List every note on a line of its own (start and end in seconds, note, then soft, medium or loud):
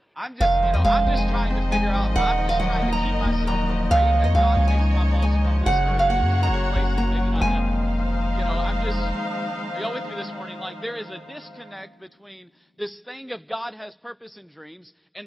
0.41 0.75 F1 loud
0.41 2.15 D#3 medium
0.41 2.14 G#3 medium
0.41 5.62 D#4 medium
0.41 2.14 C5 medium
0.41 5.62 D#5 medium
0.41 0.71 F5 loud
0.62 1.93 F3 medium
0.73 0.84 F2 loud
0.73 0.83 D#5 medium
0.84 1.05 F1 loud
0.84 1.71 G#3 medium
0.84 1.15 F5 medium
1.06 1.95 F1 loud
1.06 1.50 C4 medium
1.17 1.69 G#5 medium
1.28 3.03 D#4 loud
1.50 4.50 C4 medium
1.72 2.21 G#3 medium
1.72 1.90 G#5 medium
1.94 2.15 G#1 loud
1.94 2.21 F3 medium
2.16 3.05 D#1 loud
2.16 3.89 D#3 medium
2.16 3.90 D#3 loud
2.16 3.89 A#4 medium
2.16 2.47 F#5 loud
2.38 3.68 F3 medium
2.49 2.58 F5 medium
2.60 3.46 F#3 medium
2.60 2.90 F#5 medium
2.81 3.25 A#3 medium
2.93 3.44 A#5 medium
3.03 3.24 F#1 loud
3.03 4.78 D#4 medium
3.25 3.88 D#1 loud
3.25 6.10 A#3 medium
3.47 3.96 F#3 medium
3.47 3.88 A#5 medium
3.69 3.96 F3 medium
3.91 4.25 C#2 loud
3.91 5.71 D#3 loud
3.91 5.64 G#3 medium
3.91 5.64 C#5 medium
3.91 4.22 F5 loud
4.13 5.43 F3 medium
4.24 4.34 F2 loud
4.24 4.33 D#5 medium
4.35 4.56 C#2 loud
4.35 5.21 G#3 medium
4.35 4.66 F5 medium
4.57 5.62 C#2 loud
4.57 5.00 C#4 medium
4.67 5.19 G#5 medium
4.79 7.49 D#4 loud
5.01 6.31 C#4 medium
5.22 5.71 G#3 medium
5.22 5.40 G#5 medium
5.44 5.71 F3 medium
5.66 6.22 F#1 loud
5.66 7.46 C#3 loud
5.66 7.40 A#3 medium
5.66 7.40 F#4 medium
5.66 7.40 C#5 medium
5.66 7.40 F#5 medium
5.66 5.97 F#5 loud
5.88 7.18 F#3 medium
5.99 6.08 F5 medium
6.10 6.97 A#3 medium
6.10 6.41 F#5 medium
6.21 6.50 F#2 loud
6.32 6.75 C#4 medium
6.43 6.94 A#5 medium
6.48 6.74 F#1 loud
6.54 7.53 C#5 loud
6.76 7.39 F#1 loud
6.76 7.53 C#4 medium
6.97 10.19 A#3 medium
6.97 7.39 A#5 medium
7.19 7.46 F#3 medium
7.35 11.82 D#3 medium
7.39 9.13 F1 loud
7.39 11.86 F3 medium
7.39 11.68 G#3 medium
7.39 11.68 D#4 medium
7.39 11.68 C5 medium
7.39 11.68 F5 medium
7.39 8.69 G#5 medium
7.43 11.90 G#3 medium
7.43 11.94 C4 medium